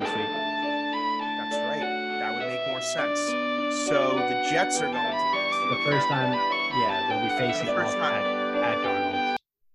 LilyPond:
<<
  \new Staff \with { instrumentName = "Violin" } { \time 4/4 \key d \major \tempo 4 = 102 a''4. b''8 a''4 fis''4 | e''4 d''4. d''8 fis''4 | \tuplet 3/2 { g''8 a''8 b''8 cis'''8 d'''8 cis'''8 b''8 a''8 b''8 cis'''8 b''8 a''8 } | \tuplet 3/2 { g''8 fis''8 e''8 } d''4. d''8 g''8 g''8 | }
  \new Staff \with { instrumentName = "Felt piano" } { \time 4/4 \key d \major a'8 e''8 d''4 r8 d''8 cis''4 | b'8 e''8 d''4 r8 d''8 b'4 | b'8 e''8 d''4 r8 d''8 cis''4 | b'8 e''8 d''4 r8 d''8 b'4 | }
  \new Staff \with { instrumentName = "Harmonium" } { \time 4/4 \key d \major r1 | r1 | g'1~ | g'1 | }
  \new Staff \with { instrumentName = "Harmonium" } { \clef bass \time 4/4 \key d \major r1 | r1 | <e d'>1 | <d b>1 | }
  \new Staff \with { instrumentName = "Clean electric guitar" } { \time 4/4 \key d \major d,4 d8 a,8 d8 a8 fis'8 d8 | b,4 d'8 b8 d'8 fis'8 b'8 d'8 | e,4 g8 e8 g8 b8 e'8 g8 | g,4 b8 g8 b8 d'8 g'8 b8 | }
>>